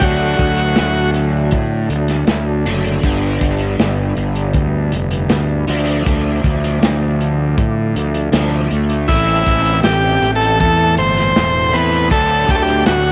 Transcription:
0.00 D2 D3 F#3 A3 D4 F#4 A4 D5 A5, kick, closed hi-hat
0.39 D2, kick, closed hi-hat
0.56 closed hi-hat
0.76 D2, snare, closed hi-hat
1.14 closed hi-hat
1.51 A2, kick, closed hi-hat
1.89 D2, closed hi-hat
2.08 snare, closed hi-hat
2.27 D2, snare, closed hi-hat
2.66 F#1 D3 F#3 A3 D4, closed hi-hat
2.84 closed hi-hat
3.03 G1 G2 D3 G3 B3 D4 G4 B4 B5, kick, closed hi-hat
3.41 G1, kick, closed hi-hat
3.60 closed hi-hat
3.79 G1, snare, closed hi-hat
4.17 G1, closed hi-hat
4.35 closed hi-hat
4.53 D2, kick, closed hi-hat
4.92 F1, closed hi-hat
5.11 closed hi-hat
5.29 D2, snare, closed hi-hat
5.68 D2 D3 F3 A3 D4 A4 F5 D6, closed hi-hat
5.87 closed hi-hat
6.06 D2, kick, closed hi-hat
6.44 D2, kick, closed hi-hat
6.64 closed hi-hat
6.83 D2, snare, closed hi-hat
7.21 closed hi-hat
7.58 A2, kick, closed hi-hat
7.95 D2, closed hi-hat
8.14 closed hi-hat
8.33 D2 D3 F3 A3 D4, snare, closed hi-hat
8.71 D2, closed hi-hat
8.90 closed hi-hat
9.08 A1 A2 E3 A3 C4 E4 E5 G5 A5, kick, closed hi-hat
9.12 E4
9.46 A1, kick, closed hi-hat
9.65 closed hi-hat
9.83 A1 G4, snare, closed hi-hat
10.22 A1, closed hi-hat
10.35 A4
10.41 closed hi-hat
10.60 E2 A4, kick, closed hi-hat
10.97 G1 C5, closed hi-hat
11.17 snare, closed hi-hat
11.36 E1, snare, closed hi-hat
11.73 E2 A2 E3 A3 C4 E4 B4, closed hi-hat
11.93 closed hi-hat
12.10 D2 D3 F#3 A3 D4 A4 D5 D6, kick, closed hi-hat
12.14 F#5
12.49 D2 G4, kick, closed hi-hat
12.55 A4
12.62 G4
12.67 closed hi-hat
12.86 D2 F#4, snare, closed hi-hat

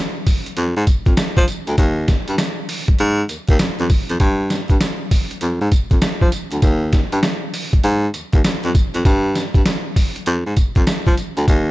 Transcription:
0.27 kick, open hi-hat, tambourine
0.46 closed hi-hat
0.57 F2, closed hi-hat
0.76 G#2
0.87 kick, closed hi-hat, tambourine
1.06 F2, kick, closed hi-hat
1.17 snare, closed hi-hat, tambourine
1.37 F3, kick
1.48 closed hi-hat, tambourine
1.67 D2, closed hi-hat
1.78 D#2, kick, closed hi-hat, tambourine
2.08 kick, snare, closed hi-hat, tambourine
2.28 G2, closed hi-hat
2.38 snare, closed hi-hat, tambourine
2.69 open hi-hat, tambourine
2.88 kick, closed hi-hat
2.99 G#2, closed hi-hat
3.29 D#2, closed hi-hat, tambourine
3.48 D#2, kick, closed hi-hat
3.59 F2, snare, closed hi-hat, tambourine
3.79 F2
3.90 kick, open hi-hat, tambourine
4.09 F2, closed hi-hat
4.20 G2, kick, closed hi-hat, tambourine
4.50 snare, closed hi-hat, tambourine
4.70 G2, kick, closed hi-hat
4.81 snare, closed hi-hat, tambourine
5.11 kick, open hi-hat, tambourine
5.31 closed hi-hat
5.41 F2, closed hi-hat
5.61 G#2
5.72 kick, closed hi-hat, tambourine
5.91 F2, kick, closed hi-hat
6.02 snare, closed hi-hat, tambourine
6.21 F3, kick
6.32 closed hi-hat, tambourine
6.52 D2, closed hi-hat
6.62 D#2, kick, closed hi-hat, tambourine
6.93 kick, snare, closed hi-hat, tambourine
7.12 G2, closed hi-hat
7.23 snare, closed hi-hat, tambourine
7.54 open hi-hat, tambourine
7.73 kick, closed hi-hat
7.83 G#2, closed hi-hat
8.14 D#2, closed hi-hat, tambourine
8.33 D#2, kick, closed hi-hat
8.44 F2, snare, closed hi-hat, tambourine
8.64 F2
8.75 kick, closed hi-hat, tambourine
8.94 F2, closed hi-hat
9.05 G2, kick, closed hi-hat, tambourine
9.35 snare, closed hi-hat, tambourine
9.54 G2, kick, closed hi-hat
9.66 snare, closed hi-hat, tambourine
9.96 kick, open hi-hat, tambourine
10.16 closed hi-hat
10.26 F2, closed hi-hat
10.46 G#2
10.57 kick, closed hi-hat, tambourine
10.76 F2, kick, closed hi-hat
10.87 snare, closed hi-hat, tambourine
11.07 F3, kick
11.17 closed hi-hat, tambourine
11.37 D2, closed hi-hat
11.48 D#2, kick, closed hi-hat, tambourine

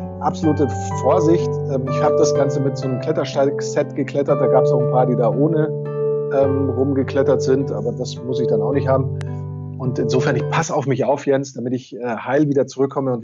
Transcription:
Already playing: F#2 F#3 C4 F#5 A5
0.43 G2 G5
0.90 D3 B5
1.39 B3
1.86 D3 D5
2.35 C3 C5
2.81 C4 E5
3.33 A3
3.81 C4
4.28 D3 D5
4.80 D4
5.32 A3
5.85 D4 A4
6.42 G2 G4
7.02 D3
7.60 B3
8.16 D3
8.73 G2
9.27 B3
9.84 D3
10.40 B3 C5

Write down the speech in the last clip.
absolute Vorsicht. Ähm, ich habe das Ganze mit so einem Klettersteig-Set geklettert. Da gab es auch ein paar, die da ohne ähm, rumgeklettert sind, aber das muss ich dann auch nicht haben. Und insofern, ich passe auf mich auf, Jens, damit ich äh, heil wieder zurückkomme und